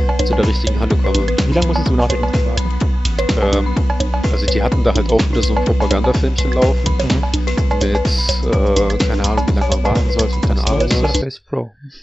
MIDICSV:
0, 0, Header, 1, 5, 480
1, 0, Start_track
1, 0, Tempo, 476190
1, 1875, Time_signature, 4, 2, 24, 8
1, 11310, End_track
2, 0, Start_track
2, 0, Title_t, "Synth bell"
2, 0, Program_c, 0, 98
2, 196, Note_on_c, 0, 71, 77
2, 264, Note_off_c, 0, 71, 0
2, 435, Note_on_c, 0, 83, 83
2, 462, Note_off_c, 0, 83, 0
2, 1050, Note_on_c, 0, 71, 103
2, 1086, Note_off_c, 0, 71, 0
2, 1291, Note_on_c, 0, 71, 77
2, 1343, Note_off_c, 0, 71, 0
2, 1531, Note_on_c, 0, 83, 76
2, 1552, Note_off_c, 0, 83, 0
2, 2115, Note_on_c, 0, 71, 104
2, 2160, Note_off_c, 0, 71, 0
2, 2355, Note_on_c, 0, 71, 83
2, 2424, Note_off_c, 0, 71, 0
2, 2595, Note_on_c, 0, 83, 78
2, 2622, Note_off_c, 0, 83, 0
2, 3211, Note_on_c, 0, 71, 100
2, 3246, Note_off_c, 0, 71, 0
2, 3452, Note_on_c, 0, 71, 80
2, 3504, Note_off_c, 0, 71, 0
2, 3691, Note_on_c, 0, 83, 80
2, 3712, Note_off_c, 0, 83, 0
2, 4275, Note_on_c, 0, 71, 101
2, 4321, Note_off_c, 0, 71, 0
2, 4515, Note_on_c, 0, 71, 79
2, 4583, Note_off_c, 0, 71, 0
2, 4756, Note_on_c, 0, 83, 84
2, 4783, Note_off_c, 0, 83, 0
2, 5372, Note_on_c, 0, 71, 98
2, 5406, Note_off_c, 0, 71, 0
2, 5612, Note_on_c, 0, 71, 75
2, 5664, Note_off_c, 0, 71, 0
2, 5852, Note_on_c, 0, 83, 83
2, 5872, Note_off_c, 0, 83, 0
2, 6436, Note_on_c, 0, 71, 104
2, 6481, Note_off_c, 0, 71, 0
2, 6675, Note_on_c, 0, 71, 85
2, 6743, Note_off_c, 0, 71, 0
2, 6915, Note_on_c, 0, 83, 71
2, 6942, Note_off_c, 0, 83, 0
2, 7531, Note_on_c, 0, 71, 103
2, 7566, Note_off_c, 0, 71, 0
2, 7771, Note_on_c, 0, 71, 102
2, 7806, Note_off_c, 0, 71, 0
2, 8012, Note_on_c, 0, 71, 78
2, 8064, Note_off_c, 0, 71, 0
2, 8251, Note_on_c, 0, 83, 78
2, 8272, Note_off_c, 0, 83, 0
2, 8595, Note_on_c, 0, 73, 85
2, 8622, Note_off_c, 0, 73, 0
2, 8836, Note_on_c, 0, 71, 97
2, 8881, Note_off_c, 0, 71, 0
2, 9076, Note_on_c, 0, 71, 80
2, 9144, Note_off_c, 0, 71, 0
2, 9315, Note_on_c, 0, 83, 80
2, 9342, Note_off_c, 0, 83, 0
2, 9693, Note_on_c, 0, 73, 79
2, 9713, Note_off_c, 0, 73, 0
2, 9932, Note_on_c, 0, 71, 100
2, 9966, Note_off_c, 0, 71, 0
2, 10172, Note_on_c, 0, 71, 77
2, 10224, Note_off_c, 0, 71, 0
2, 10411, Note_on_c, 0, 83, 72
2, 10432, Note_off_c, 0, 83, 0
2, 10755, Note_on_c, 0, 73, 74
2, 10782, Note_off_c, 0, 73, 0
2, 10994, Note_on_c, 0, 71, 100
2, 11040, Note_off_c, 0, 71, 0
2, 11235, Note_on_c, 0, 71, 79
2, 11304, Note_off_c, 0, 71, 0
2, 11310, End_track
3, 0, Start_track
3, 0, Title_t, "Synth drone"
3, 0, Program_c, 1, 95
3, 0, Note_on_c, 1, 59, 86
3, 7620, Note_off_c, 1, 59, 0
3, 7632, Note_on_c, 1, 59, 80
3, 11310, Note_off_c, 1, 59, 0
3, 11310, End_track
4, 0, Start_track
4, 0, Title_t, "Sub bass"
4, 0, Program_c, 2, 38
4, 195, Note_on_c, 2, 35, 105
4, 403, Note_off_c, 2, 35, 0
4, 675, Note_on_c, 2, 35, 98
4, 883, Note_off_c, 2, 35, 0
4, 1154, Note_on_c, 2, 33, 99
4, 1363, Note_off_c, 2, 33, 0
4, 1634, Note_on_c, 2, 35, 91
4, 1843, Note_off_c, 2, 35, 0
4, 2113, Note_on_c, 2, 35, 98
4, 2322, Note_off_c, 2, 35, 0
4, 2594, Note_on_c, 2, 35, 100
4, 2803, Note_off_c, 2, 35, 0
4, 3074, Note_on_c, 2, 33, 96
4, 3283, Note_off_c, 2, 33, 0
4, 3554, Note_on_c, 2, 35, 93
4, 3763, Note_off_c, 2, 35, 0
4, 4034, Note_on_c, 2, 35, 104
4, 4243, Note_off_c, 2, 35, 0
4, 4514, Note_on_c, 2, 35, 96
4, 4723, Note_off_c, 2, 35, 0
4, 4994, Note_on_c, 2, 33, 98
4, 5203, Note_off_c, 2, 33, 0
4, 5475, Note_on_c, 2, 35, 93
4, 5683, Note_off_c, 2, 35, 0
4, 5954, Note_on_c, 2, 35, 104
4, 6163, Note_off_c, 2, 35, 0
4, 6434, Note_on_c, 2, 35, 95
4, 6643, Note_off_c, 2, 35, 0
4, 6915, Note_on_c, 2, 35, 91
4, 7123, Note_off_c, 2, 35, 0
4, 7395, Note_on_c, 2, 35, 85
4, 7603, Note_off_c, 2, 35, 0
4, 7874, Note_on_c, 2, 35, 104
4, 8083, Note_off_c, 2, 35, 0
4, 8354, Note_on_c, 2, 35, 96
4, 8563, Note_off_c, 2, 35, 0
4, 8834, Note_on_c, 2, 33, 95
4, 9043, Note_off_c, 2, 33, 0
4, 9314, Note_on_c, 2, 35, 94
4, 9523, Note_off_c, 2, 35, 0
4, 9793, Note_on_c, 2, 35, 99
4, 10002, Note_off_c, 2, 35, 0
4, 10273, Note_on_c, 2, 35, 94
4, 10482, Note_off_c, 2, 35, 0
4, 10754, Note_on_c, 2, 33, 98
4, 10963, Note_off_c, 2, 33, 0
4, 11234, Note_on_c, 2, 35, 95
4, 11310, Note_off_c, 2, 35, 0
4, 11310, End_track
5, 0, Start_track
5, 0, Title_t, "Drums"
5, 91, Note_on_c, 9, 56, 98
5, 191, Note_off_c, 9, 56, 0
5, 193, Note_on_c, 9, 51, 69
5, 194, Note_on_c, 9, 42, 94
5, 195, Note_on_c, 9, 60, 64
5, 195, Note_on_c, 9, 63, 54
5, 293, Note_off_c, 9, 51, 0
5, 295, Note_off_c, 9, 42, 0
5, 296, Note_off_c, 9, 60, 0
5, 296, Note_off_c, 9, 63, 0
5, 330, Note_on_c, 9, 56, 80
5, 431, Note_off_c, 9, 56, 0
5, 434, Note_on_c, 9, 51, 88
5, 435, Note_on_c, 9, 36, 112
5, 435, Note_on_c, 9, 38, 115
5, 535, Note_off_c, 9, 36, 0
5, 535, Note_off_c, 9, 38, 0
5, 535, Note_off_c, 9, 51, 0
5, 674, Note_on_c, 9, 51, 66
5, 674, Note_on_c, 9, 60, 60
5, 675, Note_on_c, 9, 42, 96
5, 775, Note_off_c, 9, 51, 0
5, 775, Note_off_c, 9, 60, 0
5, 776, Note_off_c, 9, 42, 0
5, 910, Note_on_c, 9, 51, 94
5, 915, Note_on_c, 9, 36, 123
5, 1011, Note_off_c, 9, 51, 0
5, 1015, Note_off_c, 9, 36, 0
5, 1154, Note_on_c, 9, 63, 78
5, 1155, Note_on_c, 9, 42, 92
5, 1155, Note_on_c, 9, 51, 71
5, 1255, Note_off_c, 9, 42, 0
5, 1255, Note_off_c, 9, 51, 0
5, 1255, Note_off_c, 9, 63, 0
5, 1290, Note_on_c, 9, 75, 66
5, 1292, Note_on_c, 9, 42, 37
5, 1391, Note_off_c, 9, 75, 0
5, 1392, Note_off_c, 9, 42, 0
5, 1393, Note_on_c, 9, 51, 83
5, 1394, Note_on_c, 9, 38, 124
5, 1395, Note_off_c, 9, 38, 0
5, 1395, Note_on_c, 9, 36, 120
5, 1395, Note_on_c, 9, 38, 99
5, 1494, Note_off_c, 9, 51, 0
5, 1495, Note_off_c, 9, 36, 0
5, 1496, Note_off_c, 9, 38, 0
5, 1523, Note_on_c, 9, 38, 51
5, 1530, Note_on_c, 9, 63, 59
5, 1624, Note_off_c, 9, 38, 0
5, 1627, Note_on_c, 9, 51, 62
5, 1631, Note_off_c, 9, 63, 0
5, 1635, Note_on_c, 9, 42, 97
5, 1728, Note_off_c, 9, 51, 0
5, 1736, Note_off_c, 9, 42, 0
5, 1770, Note_on_c, 9, 56, 92
5, 1871, Note_off_c, 9, 56, 0
5, 1871, Note_on_c, 9, 51, 94
5, 1875, Note_on_c, 9, 36, 117
5, 1971, Note_off_c, 9, 51, 0
5, 1976, Note_off_c, 9, 36, 0
5, 2011, Note_on_c, 9, 56, 93
5, 2016, Note_on_c, 9, 38, 48
5, 2111, Note_off_c, 9, 56, 0
5, 2114, Note_on_c, 9, 60, 66
5, 2116, Note_on_c, 9, 42, 95
5, 2116, Note_on_c, 9, 51, 78
5, 2117, Note_off_c, 9, 38, 0
5, 2215, Note_off_c, 9, 60, 0
5, 2216, Note_off_c, 9, 42, 0
5, 2217, Note_off_c, 9, 51, 0
5, 2251, Note_on_c, 9, 56, 80
5, 2351, Note_off_c, 9, 56, 0
5, 2352, Note_on_c, 9, 38, 115
5, 2355, Note_on_c, 9, 36, 112
5, 2360, Note_on_c, 9, 51, 85
5, 2453, Note_off_c, 9, 38, 0
5, 2456, Note_off_c, 9, 36, 0
5, 2461, Note_off_c, 9, 51, 0
5, 2594, Note_on_c, 9, 75, 70
5, 2595, Note_on_c, 9, 51, 68
5, 2596, Note_on_c, 9, 42, 95
5, 2695, Note_off_c, 9, 75, 0
5, 2696, Note_off_c, 9, 51, 0
5, 2697, Note_off_c, 9, 42, 0
5, 2725, Note_on_c, 9, 51, 43
5, 2825, Note_off_c, 9, 51, 0
5, 2825, Note_on_c, 9, 51, 84
5, 2835, Note_on_c, 9, 36, 122
5, 2836, Note_on_c, 9, 42, 35
5, 2926, Note_off_c, 9, 51, 0
5, 2936, Note_off_c, 9, 36, 0
5, 2937, Note_off_c, 9, 42, 0
5, 3072, Note_on_c, 9, 38, 49
5, 3074, Note_on_c, 9, 51, 71
5, 3076, Note_on_c, 9, 42, 93
5, 3173, Note_off_c, 9, 38, 0
5, 3174, Note_off_c, 9, 51, 0
5, 3177, Note_off_c, 9, 42, 0
5, 3212, Note_on_c, 9, 51, 45
5, 3212, Note_on_c, 9, 60, 65
5, 3213, Note_on_c, 9, 42, 37
5, 3312, Note_off_c, 9, 60, 0
5, 3313, Note_off_c, 9, 42, 0
5, 3313, Note_off_c, 9, 51, 0
5, 3315, Note_on_c, 9, 36, 111
5, 3316, Note_on_c, 9, 38, 103
5, 3317, Note_on_c, 9, 51, 92
5, 3321, Note_off_c, 9, 38, 0
5, 3321, Note_on_c, 9, 38, 127
5, 3416, Note_off_c, 9, 36, 0
5, 3417, Note_off_c, 9, 51, 0
5, 3422, Note_off_c, 9, 38, 0
5, 3450, Note_on_c, 9, 56, 90
5, 3551, Note_off_c, 9, 56, 0
5, 3554, Note_on_c, 9, 63, 77
5, 3556, Note_on_c, 9, 42, 93
5, 3560, Note_on_c, 9, 51, 64
5, 3655, Note_off_c, 9, 63, 0
5, 3657, Note_off_c, 9, 42, 0
5, 3660, Note_off_c, 9, 51, 0
5, 3795, Note_on_c, 9, 36, 120
5, 3798, Note_on_c, 9, 51, 94
5, 3896, Note_off_c, 9, 36, 0
5, 3898, Note_off_c, 9, 51, 0
5, 3929, Note_on_c, 9, 56, 98
5, 3929, Note_on_c, 9, 75, 75
5, 4030, Note_off_c, 9, 56, 0
5, 4030, Note_off_c, 9, 75, 0
5, 4031, Note_on_c, 9, 51, 66
5, 4033, Note_on_c, 9, 60, 69
5, 4033, Note_on_c, 9, 63, 52
5, 4035, Note_on_c, 9, 42, 92
5, 4132, Note_off_c, 9, 51, 0
5, 4134, Note_off_c, 9, 60, 0
5, 4134, Note_off_c, 9, 63, 0
5, 4136, Note_off_c, 9, 42, 0
5, 4170, Note_on_c, 9, 56, 82
5, 4269, Note_on_c, 9, 38, 121
5, 4271, Note_off_c, 9, 56, 0
5, 4274, Note_on_c, 9, 51, 80
5, 4275, Note_on_c, 9, 36, 107
5, 4369, Note_off_c, 9, 38, 0
5, 4374, Note_off_c, 9, 51, 0
5, 4376, Note_off_c, 9, 36, 0
5, 4513, Note_on_c, 9, 60, 63
5, 4516, Note_on_c, 9, 42, 91
5, 4516, Note_on_c, 9, 51, 63
5, 4614, Note_off_c, 9, 60, 0
5, 4616, Note_off_c, 9, 42, 0
5, 4617, Note_off_c, 9, 51, 0
5, 4755, Note_on_c, 9, 36, 118
5, 4756, Note_on_c, 9, 51, 90
5, 4856, Note_off_c, 9, 36, 0
5, 4857, Note_off_c, 9, 51, 0
5, 4994, Note_on_c, 9, 63, 74
5, 4995, Note_on_c, 9, 42, 88
5, 4996, Note_on_c, 9, 51, 64
5, 5095, Note_off_c, 9, 63, 0
5, 5096, Note_off_c, 9, 42, 0
5, 5097, Note_off_c, 9, 51, 0
5, 5131, Note_on_c, 9, 42, 37
5, 5228, Note_on_c, 9, 38, 127
5, 5232, Note_off_c, 9, 42, 0
5, 5235, Note_off_c, 9, 38, 0
5, 5235, Note_on_c, 9, 36, 117
5, 5235, Note_on_c, 9, 38, 102
5, 5235, Note_on_c, 9, 51, 88
5, 5235, Note_on_c, 9, 75, 71
5, 5335, Note_off_c, 9, 51, 0
5, 5336, Note_off_c, 9, 36, 0
5, 5336, Note_off_c, 9, 38, 0
5, 5336, Note_off_c, 9, 75, 0
5, 5371, Note_on_c, 9, 38, 52
5, 5371, Note_on_c, 9, 63, 53
5, 5471, Note_off_c, 9, 63, 0
5, 5472, Note_off_c, 9, 38, 0
5, 5475, Note_on_c, 9, 42, 90
5, 5476, Note_on_c, 9, 51, 72
5, 5576, Note_off_c, 9, 42, 0
5, 5577, Note_off_c, 9, 51, 0
5, 5610, Note_on_c, 9, 56, 97
5, 5706, Note_on_c, 9, 51, 95
5, 5711, Note_off_c, 9, 56, 0
5, 5715, Note_on_c, 9, 36, 117
5, 5807, Note_off_c, 9, 51, 0
5, 5816, Note_off_c, 9, 36, 0
5, 5850, Note_on_c, 9, 56, 100
5, 5852, Note_on_c, 9, 38, 49
5, 5951, Note_off_c, 9, 56, 0
5, 5953, Note_off_c, 9, 38, 0
5, 5954, Note_on_c, 9, 42, 90
5, 5955, Note_on_c, 9, 60, 73
5, 5955, Note_on_c, 9, 63, 54
5, 5958, Note_on_c, 9, 51, 66
5, 6055, Note_off_c, 9, 42, 0
5, 6056, Note_off_c, 9, 60, 0
5, 6056, Note_off_c, 9, 63, 0
5, 6059, Note_off_c, 9, 51, 0
5, 6091, Note_on_c, 9, 56, 85
5, 6187, Note_on_c, 9, 38, 113
5, 6192, Note_off_c, 9, 56, 0
5, 6193, Note_on_c, 9, 51, 88
5, 6195, Note_on_c, 9, 36, 107
5, 6288, Note_off_c, 9, 38, 0
5, 6294, Note_off_c, 9, 51, 0
5, 6296, Note_off_c, 9, 36, 0
5, 6435, Note_on_c, 9, 42, 92
5, 6437, Note_on_c, 9, 51, 69
5, 6535, Note_off_c, 9, 42, 0
5, 6538, Note_off_c, 9, 51, 0
5, 6571, Note_on_c, 9, 75, 68
5, 6580, Note_on_c, 9, 51, 48
5, 6669, Note_off_c, 9, 51, 0
5, 6669, Note_on_c, 9, 51, 83
5, 6671, Note_off_c, 9, 75, 0
5, 6675, Note_on_c, 9, 36, 120
5, 6676, Note_on_c, 9, 42, 34
5, 6679, Note_on_c, 9, 38, 117
5, 6770, Note_off_c, 9, 51, 0
5, 6776, Note_off_c, 9, 36, 0
5, 6777, Note_off_c, 9, 42, 0
5, 6780, Note_off_c, 9, 38, 0
5, 6817, Note_on_c, 9, 38, 46
5, 6915, Note_on_c, 9, 36, 61
5, 6915, Note_on_c, 9, 42, 91
5, 6917, Note_off_c, 9, 38, 0
5, 6919, Note_on_c, 9, 51, 66
5, 7016, Note_off_c, 9, 36, 0
5, 7016, Note_off_c, 9, 42, 0
5, 7020, Note_off_c, 9, 51, 0
5, 7050, Note_on_c, 9, 38, 105
5, 7051, Note_on_c, 9, 60, 72
5, 7052, Note_on_c, 9, 42, 38
5, 7052, Note_on_c, 9, 51, 86
5, 7151, Note_off_c, 9, 38, 0
5, 7152, Note_off_c, 9, 60, 0
5, 7153, Note_off_c, 9, 42, 0
5, 7153, Note_off_c, 9, 51, 0
5, 7153, Note_on_c, 9, 38, 116
5, 7153, Note_on_c, 9, 51, 91
5, 7155, Note_off_c, 9, 38, 0
5, 7155, Note_on_c, 9, 36, 114
5, 7155, Note_on_c, 9, 38, 106
5, 7253, Note_off_c, 9, 51, 0
5, 7256, Note_off_c, 9, 36, 0
5, 7256, Note_off_c, 9, 38, 0
5, 7290, Note_on_c, 9, 56, 93
5, 7391, Note_off_c, 9, 56, 0
5, 7393, Note_on_c, 9, 51, 65
5, 7395, Note_on_c, 9, 42, 96
5, 7396, Note_on_c, 9, 63, 78
5, 7494, Note_off_c, 9, 51, 0
5, 7496, Note_off_c, 9, 42, 0
5, 7497, Note_off_c, 9, 63, 0
5, 7531, Note_on_c, 9, 38, 108
5, 7535, Note_on_c, 9, 51, 87
5, 7631, Note_off_c, 9, 38, 0
5, 7635, Note_on_c, 9, 36, 122
5, 7635, Note_on_c, 9, 75, 66
5, 7636, Note_off_c, 9, 51, 0
5, 7637, Note_on_c, 9, 70, 52
5, 7639, Note_on_c, 9, 51, 91
5, 7736, Note_off_c, 9, 36, 0
5, 7736, Note_off_c, 9, 75, 0
5, 7738, Note_off_c, 9, 70, 0
5, 7740, Note_off_c, 9, 51, 0
5, 7765, Note_on_c, 9, 70, 29
5, 7772, Note_on_c, 9, 56, 104
5, 7866, Note_off_c, 9, 70, 0
5, 7872, Note_off_c, 9, 56, 0
5, 7872, Note_on_c, 9, 70, 97
5, 7875, Note_on_c, 9, 42, 94
5, 7875, Note_on_c, 9, 60, 71
5, 7875, Note_on_c, 9, 63, 54
5, 7880, Note_on_c, 9, 51, 70
5, 7973, Note_off_c, 9, 70, 0
5, 7976, Note_off_c, 9, 42, 0
5, 7976, Note_off_c, 9, 60, 0
5, 7976, Note_off_c, 9, 63, 0
5, 7981, Note_off_c, 9, 51, 0
5, 8010, Note_on_c, 9, 70, 42
5, 8011, Note_on_c, 9, 56, 88
5, 8111, Note_off_c, 9, 70, 0
5, 8112, Note_off_c, 9, 56, 0
5, 8114, Note_on_c, 9, 38, 115
5, 8114, Note_on_c, 9, 51, 91
5, 8115, Note_on_c, 9, 36, 109
5, 8116, Note_on_c, 9, 70, 50
5, 8215, Note_off_c, 9, 38, 0
5, 8215, Note_off_c, 9, 51, 0
5, 8216, Note_off_c, 9, 36, 0
5, 8217, Note_off_c, 9, 70, 0
5, 8251, Note_on_c, 9, 70, 27
5, 8352, Note_off_c, 9, 70, 0
5, 8355, Note_on_c, 9, 42, 95
5, 8355, Note_on_c, 9, 60, 65
5, 8358, Note_on_c, 9, 51, 61
5, 8359, Note_on_c, 9, 70, 101
5, 8456, Note_off_c, 9, 42, 0
5, 8456, Note_off_c, 9, 60, 0
5, 8459, Note_off_c, 9, 51, 0
5, 8460, Note_off_c, 9, 70, 0
5, 8493, Note_on_c, 9, 70, 39
5, 8594, Note_off_c, 9, 70, 0
5, 8595, Note_on_c, 9, 36, 126
5, 8596, Note_on_c, 9, 70, 54
5, 8597, Note_on_c, 9, 51, 84
5, 8695, Note_off_c, 9, 36, 0
5, 8696, Note_off_c, 9, 70, 0
5, 8698, Note_off_c, 9, 51, 0
5, 8732, Note_on_c, 9, 70, 28
5, 8833, Note_off_c, 9, 70, 0
5, 8834, Note_on_c, 9, 42, 96
5, 8834, Note_on_c, 9, 51, 68
5, 8834, Note_on_c, 9, 70, 106
5, 8836, Note_on_c, 9, 63, 81
5, 8934, Note_off_c, 9, 70, 0
5, 8935, Note_off_c, 9, 42, 0
5, 8935, Note_off_c, 9, 51, 0
5, 8936, Note_off_c, 9, 63, 0
5, 8971, Note_on_c, 9, 42, 39
5, 8973, Note_on_c, 9, 75, 65
5, 8974, Note_on_c, 9, 70, 35
5, 9067, Note_off_c, 9, 70, 0
5, 9067, Note_on_c, 9, 70, 48
5, 9069, Note_on_c, 9, 51, 82
5, 9072, Note_off_c, 9, 42, 0
5, 9072, Note_on_c, 9, 38, 119
5, 9074, Note_off_c, 9, 75, 0
5, 9074, Note_on_c, 9, 36, 121
5, 9075, Note_off_c, 9, 38, 0
5, 9075, Note_on_c, 9, 38, 112
5, 9168, Note_off_c, 9, 70, 0
5, 9170, Note_off_c, 9, 51, 0
5, 9175, Note_off_c, 9, 36, 0
5, 9176, Note_off_c, 9, 38, 0
5, 9204, Note_on_c, 9, 70, 27
5, 9209, Note_on_c, 9, 38, 55
5, 9212, Note_on_c, 9, 63, 59
5, 9305, Note_off_c, 9, 70, 0
5, 9309, Note_off_c, 9, 38, 0
5, 9313, Note_off_c, 9, 63, 0
5, 9314, Note_on_c, 9, 51, 62
5, 9315, Note_on_c, 9, 42, 96
5, 9320, Note_on_c, 9, 70, 93
5, 9415, Note_off_c, 9, 51, 0
5, 9416, Note_off_c, 9, 42, 0
5, 9420, Note_off_c, 9, 70, 0
5, 9451, Note_on_c, 9, 56, 106
5, 9451, Note_on_c, 9, 70, 44
5, 9551, Note_off_c, 9, 56, 0
5, 9552, Note_off_c, 9, 70, 0
5, 9552, Note_on_c, 9, 51, 89
5, 9554, Note_on_c, 9, 36, 127
5, 9557, Note_on_c, 9, 70, 51
5, 9653, Note_off_c, 9, 51, 0
5, 9655, Note_off_c, 9, 36, 0
5, 9658, Note_off_c, 9, 70, 0
5, 9681, Note_on_c, 9, 38, 49
5, 9690, Note_on_c, 9, 56, 101
5, 9691, Note_on_c, 9, 70, 30
5, 9782, Note_off_c, 9, 38, 0
5, 9791, Note_off_c, 9, 56, 0
5, 9792, Note_off_c, 9, 70, 0
5, 9794, Note_on_c, 9, 42, 97
5, 9794, Note_on_c, 9, 60, 69
5, 9798, Note_on_c, 9, 51, 67
5, 9798, Note_on_c, 9, 70, 94
5, 9895, Note_off_c, 9, 42, 0
5, 9895, Note_off_c, 9, 60, 0
5, 9899, Note_off_c, 9, 51, 0
5, 9899, Note_off_c, 9, 70, 0
5, 9929, Note_on_c, 9, 70, 42
5, 9931, Note_on_c, 9, 56, 89
5, 10030, Note_off_c, 9, 70, 0
5, 10032, Note_off_c, 9, 56, 0
5, 10032, Note_on_c, 9, 70, 54
5, 10033, Note_on_c, 9, 51, 88
5, 10034, Note_on_c, 9, 36, 116
5, 10034, Note_on_c, 9, 38, 124
5, 10133, Note_off_c, 9, 70, 0
5, 10134, Note_off_c, 9, 51, 0
5, 10135, Note_off_c, 9, 36, 0
5, 10135, Note_off_c, 9, 38, 0
5, 10168, Note_on_c, 9, 70, 28
5, 10269, Note_off_c, 9, 70, 0
5, 10271, Note_on_c, 9, 70, 104
5, 10272, Note_on_c, 9, 51, 77
5, 10273, Note_on_c, 9, 42, 96
5, 10275, Note_on_c, 9, 75, 64
5, 10372, Note_off_c, 9, 70, 0
5, 10373, Note_off_c, 9, 51, 0
5, 10374, Note_off_c, 9, 42, 0
5, 10376, Note_off_c, 9, 75, 0
5, 10409, Note_on_c, 9, 51, 45
5, 10414, Note_on_c, 9, 70, 38
5, 10510, Note_off_c, 9, 51, 0
5, 10510, Note_off_c, 9, 70, 0
5, 10510, Note_on_c, 9, 70, 55
5, 10512, Note_on_c, 9, 51, 86
5, 10514, Note_on_c, 9, 36, 127
5, 10514, Note_on_c, 9, 42, 37
5, 10610, Note_off_c, 9, 70, 0
5, 10613, Note_off_c, 9, 51, 0
5, 10615, Note_off_c, 9, 36, 0
5, 10615, Note_off_c, 9, 42, 0
5, 10653, Note_on_c, 9, 70, 28
5, 10748, Note_on_c, 9, 51, 69
5, 10750, Note_on_c, 9, 38, 54
5, 10753, Note_off_c, 9, 70, 0
5, 10753, Note_on_c, 9, 70, 94
5, 10754, Note_on_c, 9, 42, 98
5, 10848, Note_off_c, 9, 51, 0
5, 10850, Note_off_c, 9, 38, 0
5, 10854, Note_off_c, 9, 42, 0
5, 10854, Note_off_c, 9, 70, 0
5, 10890, Note_on_c, 9, 42, 41
5, 10890, Note_on_c, 9, 51, 47
5, 10892, Note_on_c, 9, 60, 68
5, 10900, Note_on_c, 9, 70, 39
5, 10991, Note_off_c, 9, 42, 0
5, 10991, Note_off_c, 9, 51, 0
5, 10992, Note_off_c, 9, 60, 0
5, 10993, Note_on_c, 9, 38, 111
5, 10993, Note_on_c, 9, 51, 99
5, 10994, Note_on_c, 9, 36, 126
5, 10995, Note_off_c, 9, 38, 0
5, 10995, Note_on_c, 9, 38, 121
5, 11000, Note_off_c, 9, 70, 0
5, 11001, Note_on_c, 9, 70, 58
5, 11094, Note_off_c, 9, 51, 0
5, 11095, Note_off_c, 9, 36, 0
5, 11096, Note_off_c, 9, 38, 0
5, 11102, Note_off_c, 9, 70, 0
5, 11132, Note_on_c, 9, 56, 105
5, 11132, Note_on_c, 9, 70, 26
5, 11233, Note_off_c, 9, 56, 0
5, 11233, Note_off_c, 9, 70, 0
5, 11234, Note_on_c, 9, 42, 100
5, 11235, Note_on_c, 9, 63, 82
5, 11236, Note_on_c, 9, 70, 97
5, 11243, Note_on_c, 9, 51, 67
5, 11310, Note_off_c, 9, 42, 0
5, 11310, Note_off_c, 9, 51, 0
5, 11310, Note_off_c, 9, 63, 0
5, 11310, Note_off_c, 9, 70, 0
5, 11310, End_track
0, 0, End_of_file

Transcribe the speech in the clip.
zu der richtigen Halle komme. Wie lange musstest du nach der Impfung warten? Ähm, also die hatten da halt auch wieder so ein Propagandafilmchen laufen Mhm. mit, äh, keine Ahnung, wie lange man warten sollte und keine das Ahnung neue was. Surface Pro.